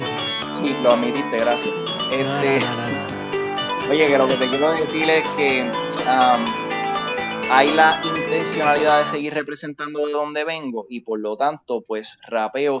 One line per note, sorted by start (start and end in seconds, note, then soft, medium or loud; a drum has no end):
0.00 0.24 D2 medium
0.00 0.38 D2 medium
0.00 0.42 A2 medium
0.00 0.66 D3 medium
0.00 0.16 A3 soft
0.00 0.39 F#4 medium
0.06 0.18 A4 medium
0.16 0.27 G3 medium
0.16 0.42 C#5 medium
0.16 closed hi-hat medium
0.27 0.41 A3 soft
0.39 1.38 D2 medium
0.39 1.21 D2 medium
0.39 0.55 D5 medium
0.39 kick loud
0.39 closed hi-hat medium
0.55 0.67 B4 medium
0.67 2.37 D3 medium
0.67 0.90 A4 medium
0.67 closed hi-hat medium
0.91 2.10 A3 medium
0.91 1.02 C#5 medium
0.91 snare loud
0.91 closed hi-hat medium
1.03 1.15 A4 medium
1.15 2.09 F#4 soft
1.15 1.39 B4 medium
1.15 closed hi-hat medium
1.39 1.59 D2 medium
1.39 1.63 D2 medium
1.39 1.51 D5 medium
1.39 kick loud
1.39 snare medium
1.51 1.62 A4 medium
1.63 1.88 E2 medium
1.63 1.87 A4 medium
1.63 high tom medium
1.76 mid tom medium
1.87 2.07 A1 medium
1.87 2.12 F#2 medium
1.87 1.99 C#5 medium
1.87 mid tom medium
2.00 2.11 D5 medium
2.00 floor tom medium
2.12 2.71 G1 medium
2.12 3.79 G2 medium
2.12 2.37 C#5 medium
2.12 kick loud
2.12 crash loud
2.37 3.09 D3 medium
2.37 2.61 B4 medium
2.37 closed hi-hat medium
2.61 3.80 B3 medium
2.61 2.84 D5 medium
2.61 snare loud
2.61 closed hi-hat medium
2.84 3.04 G1 medium
2.84 3.33 G4 medium
2.84 3.09 C#5 medium
2.84 kick medium
2.84 snare soft
2.84 closed hi-hat medium
3.09 3.67 G1 medium
3.09 3.79 D3 medium
3.09 3.33 B4 medium
3.09 kick loud
3.09 closed hi-hat loud
3.33 3.57 G4 medium
3.33 4.54 G4 medium
3.33 closed hi-hat medium
3.57 4.81 D4 medium
3.57 3.69 D5 medium
3.57 closed hi-hat medium
3.69 3.81 B4 medium
3.80 4.01 G1 medium
3.80 4.77 G2 medium
3.80 3.94 G4 medium
3.80 kick loud
3.80 closed hi-hat medium
3.94 4.07 B4 medium
4.04 4.44 G2 loud
4.04 5.73 D3 medium
4.04 4.30 A4 medium
4.04 kick medium
4.04 closed hi-hat medium
4.29 5.47 B3 medium
4.29 4.41 C#5 medium
4.29 snare loud
4.29 closed hi-hat medium
4.42 4.52 D5 medium
4.53 4.73 G1 medium
4.53 5.53 G4 medium
4.53 4.65 E5 medium
4.53 kick medium
4.53 closed hi-hat medium
4.65 4.77 D5 medium
4.77 5.17 G1 medium
4.77 5.01 E2 medium
4.77 4.89 B4 medium
4.77 kick loud
4.77 closed hi-hat medium
4.89 5.02 A4 medium
5.01 5.23 F#2 medium
5.01 5.14 G4 medium
5.01 snare soft
5.01 closed hi-hat medium
5.14 5.26 A4 medium
5.24 5.45 G1 medium
5.24 5.49 G2 medium
5.24 5.38 B4 medium
5.24 snare soft
5.24 closed hi-hat medium
5.38 5.50 G4 medium
5.49 6.08 A1 medium
5.49 5.74 A2 medium
5.49 5.73 C#5 medium
5.49 kick loud
5.49 closed hi-hat medium
5.73 7.41 D3 medium
5.73 5.97 B4 medium
5.73 closed hi-hat medium
5.97 7.67 G3 medium
5.97 6.21 D5 medium
5.97 snare loud
5.97 closed hi-hat medium
6.21 6.42 A1 medium
6.21 6.34 D4 medium
6.21 6.46 C#5 medium
6.21 kick medium
6.21 closed hi-hat medium
6.34 6.70 E4 medium
6.45 7.05 A1 medium
6.45 7.15 E2 medium
6.45 6.71 B4 medium
6.45 kick loud
6.45 snare soft
6.45 closed hi-hat medium
6.70 6.84 D4 medium
6.70 6.95 G4 medium
6.70 closed hi-hat medium
6.84 7.19 E4 medium
6.95 7.95 D4 medium
6.95 7.07 D5 medium
6.95 closed hi-hat medium
7.08 7.19 B4 medium
7.18 7.38 A1 loud
7.18 7.43 A2 medium
7.18 7.30 G4 loud
7.18 kick loud
7.18 closed hi-hat loud
7.31 7.43 B4 medium
7.43 7.82 A2 loud
7.43 8.87 D3 medium
7.43 7.67 A4 medium
7.43 kick medium
7.43 snare soft
7.43 closed hi-hat medium
7.67 8.88 G3 medium
7.67 7.79 C#5 medium
7.67 snare loud
7.67 closed hi-hat loud
7.79 7.91 D5 medium
7.91 8.11 A1 medium
7.91 8.39 E4 medium
7.91 8.03 E5 medium
7.91 kick medium
7.91 closed hi-hat medium
8.03 8.15 D5 medium
8.15 8.54 A1 medium
8.15 8.85 E2 medium
8.15 8.27 B4 medium
8.15 kick loud
8.15 closed hi-hat loud
8.27 8.40 A4 medium
8.40 8.53 D4 medium
8.40 8.52 G4 medium
8.40 closed hi-hat medium
8.52 8.88 E4 medium
8.52 8.63 A4 medium
8.52 high tom medium
8.63 8.83 A1 medium
8.63 8.84 D4 medium
8.63 8.75 B4 medium
8.63 mid tom medium
8.76 8.87 A4 medium
8.76 snare loud
8.87 9.09 D2 medium
8.87 9.10 D2 medium
8.87 9.09 D3 medium
8.87 9.10 A3 medium
8.87 9.10 C#4 medium
8.87 9.10 F#4 medium
8.87 9.10 D5 medium
8.87 kick loud
8.87 crash medium